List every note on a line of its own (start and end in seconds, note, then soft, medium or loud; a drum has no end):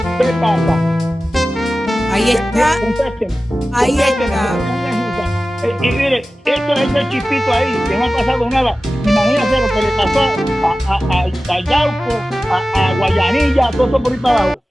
0.02 0.64 F2 medium
0.02 0.25 F3 medium
0.02 0.27 F4 medium
0.02 open hi-hat soft
0.22 1.21 E3 medium
0.22 1.22 E4 medium
0.22 snare medium
0.22 ride medium
0.46 snare soft
0.55 0.67 C3 medium
0.55 0.67 F3 medium
0.55 0.67 A#3 medium
0.55 0.67 E4 medium
0.55 0.67 G4 medium
0.55 snare soft
0.55 open hi-hat soft
0.67 1.08 A2 medium
0.67 open hi-hat soft
1.00 closed hi-hat medium
1.11 1.21 G2 medium
1.21 1.33 D2 medium
1.21 open hi-hat soft
1.33 1.83 D#2 medium
1.33 2.24 D3 medium
1.33 2.24 G3 medium
1.33 2.24 C4 medium
1.33 1.43 C4 medium
1.33 2.25 F4 medium
1.33 2.25 G4 medium
1.33 1.44 C5 loud
1.33 open hi-hat soft
1.55 1.85 A#3 medium
1.55 1.85 A#4 medium
1.66 closed hi-hat soft
1.86 2.21 A3 medium
1.86 2.22 A4 medium
1.86 muted upright bass stroke soft
1.86 open hi-hat soft
1.98 2.61 A#1 medium
1.98 open hi-hat soft
2.19 2.51 G3 medium
2.19 2.52 G4 medium
2.19 snare medium
2.19 ride medium
2.51 3.13 A#3 medium
2.51 3.13 A#4 medium
2.51 open hi-hat soft
2.63 3.13 G1 medium
2.63 open hi-hat soft
2.96 closed hi-hat soft
3.17 3.28 D2 medium
3.29 3.78 A#1 medium
3.29 snare soft
3.29 open hi-hat soft
3.49 3.61 D3 medium
3.49 3.61 G3 medium
3.49 3.61 C4 medium
3.49 3.61 F4 medium
3.49 3.61 A4 medium
3.49 kick medium
3.61 closed hi-hat medium
3.82 3.93 D2 medium
3.82 3.94 D3 medium
3.82 3.94 G3 medium
3.82 3.94 C4 medium
3.82 3.94 F4 medium
3.82 3.94 A4 medium
3.82 kick soft
3.94 4.25 D#2 medium
3.94 4.18 C4 medium
3.94 4.20 C5 loud
3.94 open hi-hat soft
4.17 4.28 A#3 medium
4.17 4.29 A#4 medium
4.27 4.57 D2 medium
4.27 4.50 G3 medium
4.27 closed hi-hat soft
4.31 4.53 G4 medium
4.47 4.59 F3 medium
4.47 6.24 F3 medium
4.47 4.59 A#3 medium
4.47 4.59 D#4 medium
4.47 4.59 A4 medium
4.47 4.59 C5 medium
4.47 open hi-hat soft
4.52 6.25 F4 medium
4.59 5.09 A#2 medium
4.59 open hi-hat soft
4.92 closed hi-hat soft
5.13 5.24 E2 medium
5.13 open hi-hat soft
5.25 5.87 G2 medium
5.25 open hi-hat soft
5.58 closed hi-hat medium
5.78 5.90 C3 medium
5.78 5.90 F3 medium
5.78 5.90 A#3 medium
5.78 5.90 D#4 medium
5.78 5.90 G4 medium
5.78 open hi-hat soft
5.91 kick medium
5.91 open hi-hat soft
5.91 crash medium
6.23 closed hi-hat medium
6.45 6.79 D4 medium
6.56 6.88 A#2 medium
6.56 ride medium
6.76 6.87 D3 medium
6.76 6.88 G3 medium
6.76 6.88 C4 medium
6.76 6.88 F4 medium
6.76 7.12 F4 medium
6.76 6.88 A4 medium
6.76 snare medium
6.76 ride medium
6.88 7.20 A2 medium
6.88 hi-hat pedal medium
6.99 snare soft
7.10 7.22 G4 medium
7.10 snare soft
7.20 7.53 G2 medium
7.20 7.90 A4 medium
7.20 ride medium
7.53 7.85 F2 medium
7.53 hi-hat pedal medium
7.53 ride medium
7.73 7.85 D3 medium
7.73 7.85 G3 medium
7.73 7.85 C4 medium
7.73 7.85 F4 medium
7.73 7.86 G4 medium
7.73 snare soft
7.73 ride soft
7.85 8.18 D2 medium
7.85 8.40 A#4 medium
7.85 ride medium
8.06 kick medium
8.18 8.50 A#1 medium
8.18 hi-hat pedal medium
8.18 ride medium
8.51 8.83 A1 medium
8.51 snare soft
8.51 ride medium
8.72 kick medium
8.84 8.95 C2 medium
8.84 9.03 C3 medium
8.84 9.03 F3 medium
8.84 9.03 A#3 soft
8.84 9.03 D#4 medium
8.84 9.03 G4 medium
8.84 hi-hat pedal medium
8.84 ride medium
8.95 9.05 A#1 soft
9.04 9.16 A1 medium
9.04 9.40 D5 loud
9.04 ride soft
9.16 9.48 A#1 medium
9.16 ride medium
9.36 9.72 C5 medium
9.36 snare medium
9.36 ride medium
9.48 9.81 G1 medium
9.48 hi-hat pedal medium
9.69 10.03 A4 loud
9.69 ride soft
9.81 10.14 F1 medium
9.81 snare soft
9.81 ride medium
10.02 10.13 D3 medium
10.02 10.14 G3 medium
10.02 10.14 C4 medium
10.02 10.14 F4 medium
10.02 10.14 A4 medium
10.02 10.34 A4 medium
10.02 kick medium
10.02 ride soft
10.13 10.34 A1 medium
10.13 hi-hat pedal medium
10.13 ride medium
10.35 10.46 D3 medium
10.35 10.46 G3 medium
10.35 10.46 C4 medium
10.35 10.47 F4 medium
10.35 10.42 G4 medium
10.35 10.47 A4 medium
10.35 muted upright bass stroke soft
10.35 ride soft
10.46 10.58 A#1 medium
10.46 10.78 A4 medium
10.46 ride medium
10.58 10.67 A1 medium
10.68 10.79 F1 medium
10.79 11.11 C2 medium
10.79 hi-hat pedal medium
10.79 ride medium
11.00 11.11 C3 medium
11.00 11.11 F3 medium
11.00 11.11 A#3 medium
11.00 11.12 D#4 medium
11.00 11.12 G4 medium
11.00 ride soft
11.12 11.44 D2 medium
11.12 ride medium
11.33 snare medium
11.45 11.76 A2 medium
11.45 hi-hat pedal medium
11.45 ride medium
11.65 12.01 D4 medium
11.65 kick medium
11.65 crash medium
11.78 12.09 A#2 medium
12.00 12.31 F4 medium
12.10 12.42 C3 medium
12.10 hi-hat pedal medium
12.10 ride medium
12.30 12.45 G4 medium
12.30 snare medium
12.42 12.74 A2 medium
12.42 13.08 A4 medium
12.42 ride medium
12.75 13.07 G2 medium
12.75 12.94 C3 medium
12.75 12.94 F3 medium
12.75 12.94 A#3 medium
12.75 12.94 D#4 medium
12.75 12.94 G4 medium
12.75 hi-hat pedal medium
12.75 ride medium
13.07 13.39 F2 medium
13.07 13.58 A#4 medium
13.07 ride medium
13.40 13.72 D2 medium
13.40 hi-hat pedal medium
13.40 ride medium
13.61 snare soft
13.72 14.05 C2 medium
13.72 13.91 D3 medium
13.72 13.91 G3 medium
13.72 13.91 C4 medium
13.72 13.92 F4 medium
13.72 13.92 A4 medium
13.72 ride medium
14.05 14.16 B1 medium
14.05 hi-hat pedal medium
14.05 ride medium
14.16 14.27 A#1 medium
14.26 14.37 A1 medium
14.26 14.54 D4 medium
14.26 snare soft
14.26 ride soft
14.37 14.54 A#1 medium
14.37 ride medium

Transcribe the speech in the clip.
¿Qué pasa? Ahí ¿Qué- está. Contésteme. Ahí contésteme, está. Eh, y mire, eso es el chispito ahí, que no ha pasado nada. Imagínese lo que le pasó a, a, a, a Yauco, a, a Guayanilla, todo eso por ahí para abajo.